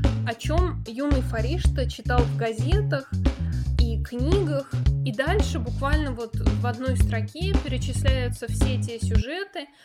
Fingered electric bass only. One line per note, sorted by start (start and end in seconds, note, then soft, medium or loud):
0.04 0.26 A2 loud
0.44 0.58 B1 medium
0.58 0.80 A1 medium
1.11 1.33 B1 medium
1.38 1.60 C2 loud
1.65 1.87 C#2 medium
2.05 2.16 C#2 medium
2.19 2.41 C#3 loud
2.59 2.70 B2 medium
2.72 2.94 C#3 loud
3.12 3.23 F#2 medium
3.39 3.50 E2 medium
3.53 3.64 B1 medium
3.66 3.77 C2 medium
3.79 4.01 C#2 medium
4.19 4.30 C#2 medium
4.32 4.55 C#3 loud
4.73 4.84 B2 medium
4.86 5.08 C#3 loud
5.27 5.38 C#2 medium
5.40 5.62 E2 medium
5.67 6.11 G#1 loud
6.34 6.45 G#1 medium
6.47 6.69 G#2 loud
6.87 6.98 F#2 medium
7.01 7.23 G#2 loud
7.41 7.52 D#2 medium
7.68 7.79 B1 medium
7.81 7.92 F#1 medium
7.95 8.08 G1 loud
8.08 8.30 G#1 loud
8.48 8.59 G#1 medium
8.61 8.84 G#2 medium
9.02 9.13 F#2 medium
9.15 9.22 G#2 loud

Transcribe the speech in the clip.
о чем юный Фаришта читал в газетах и книгах, и дальше буквально вот в одной строке перечисляются все те сюжеты,